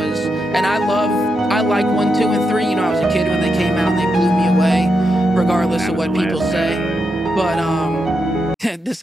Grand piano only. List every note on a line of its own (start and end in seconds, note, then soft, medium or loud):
0.00 1.32 G#2 medium
0.00 0.38 D#4 soft
0.00 0.18 G#4 soft
0.00 0.49 D#5 medium
0.09 0.33 B4 soft
0.24 0.47 D#3 soft
0.38 0.61 D#4 soft
0.53 0.76 G#4 soft
0.53 0.80 A#5 medium
0.67 1.12 B4 soft
0.80 1.33 G#5 medium
0.96 1.18 D#4 soft
1.10 1.32 G#4 soft
1.24 1.46 B4 soft
1.37 2.99 G#2 medium
1.37 2.86 F#5 medium
1.51 1.73 D#4 soft
1.66 1.88 G#4 medium
1.79 2.01 B4 soft
1.93 2.15 D#3 soft
2.06 2.28 D#4 soft
2.21 2.43 G#4 medium
2.34 2.78 B4 medium
2.62 2.84 D#4 medium
2.76 2.97 G#4 medium
2.89 3.03 B4 medium
2.89 3.03 E5 medium
3.02 4.66 D#2 medium
3.02 3.83 D#5 loud
3.15 3.38 D#4 medium
3.30 3.52 F#4 medium
3.43 3.66 A#4 medium
3.58 3.80 A#2 medium
3.72 3.94 D#4 medium
3.86 4.09 F#4 medium
3.86 4.12 A#5 loud
4.01 4.45 A#4 medium
4.14 4.66 G#5 medium
4.29 4.51 D#4 soft
4.44 4.65 F#4 soft
4.56 4.78 A#4 soft
4.70 6.37 D#2 medium
4.70 5.80 F#5 medium
4.85 5.07 D#4 soft
5.00 5.21 F#4 soft
5.14 5.36 A#4 soft
5.29 5.50 A#2 soft
5.42 5.64 D#4 soft
5.57 5.79 F#4 soft
5.71 6.16 A#4 soft
5.99 6.21 D#4 soft
6.14 6.36 F#4 soft
6.27 6.41 A#4 soft
6.40 8.04 C#2 medium
6.40 7.21 D#5 medium
6.55 6.78 E4 soft
6.69 6.92 G#4 soft
6.83 7.06 C#5 soft
6.97 7.20 G#2 soft
7.13 7.34 E4 soft
7.25 7.48 G#4 soft
7.25 7.51 A#5 medium
7.39 7.83 C#5 soft
7.53 8.04 G#5 medium
7.67 7.89 E4 soft
7.81 8.03 G#4 soft
7.94 8.16 C#5 soft
8.06 8.54 C#2 medium
8.06 8.54 F#5 medium
8.21 8.43 E4 soft
8.35 8.54 G#4 soft
8.49 8.54 C#5 soft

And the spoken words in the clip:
is and I love, I liked one, two, and three. You know, I was a kid when they came out and they blew me away, regardless of what people Last say. Jedi. But um, this